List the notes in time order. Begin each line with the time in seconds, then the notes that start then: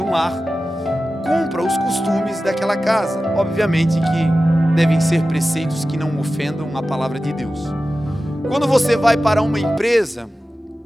Already playing: F2 C3 F3 A3 C4 C5
0.07 E5
0.11 A4
0.47 D5
0.52 C4
0.86 G3 E4 E5
0.91 C3
1.26 F#5
1.30 G3
1.65 G4 G5
2.06 G3 E5
2.44 E4 C5
2.86 G3
3.04 D5
3.24 A2 E3 C4 E5
3.66 E3
4.03 C4 F#5
4.44 E3
4.83 A3 E5
5.24 E3
5.62 D3 G3 B3
6.02 B3
6.41 B4
6.83 B3 G5
7.23 D2 A2 D3 F#3 F#5
7.64 A3 D5
8.04 G2 D3 B3
8.26 D3
8.44 B3 B4
8.65 D3
8.85 D4 D5
9.05 D3
9.25 G2
9.45 D3
9.63 B3 E5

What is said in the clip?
um lar, cumpra os costumes daquela casa. Obviamente que devem ser preceitos que não ofendam a palavra de Deus. Quando você vai para uma empresa,